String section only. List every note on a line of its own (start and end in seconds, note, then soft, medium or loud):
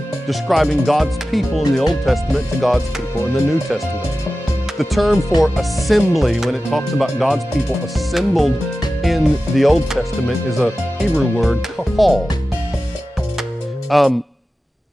0.00 2.05 C#3 medium
0.00 2.05 A#3 medium
0.00 9.00 F4 medium
0.00 9.00 C5 medium
2.08 5.53 C3 medium
2.08 5.53 G#3 medium
5.56 9.00 C#3 medium
5.56 9.00 A#3 medium
9.04 12.48 C3 medium
9.04 12.48 G#3 medium
9.04 12.48 F4 medium
9.04 12.48 C5 medium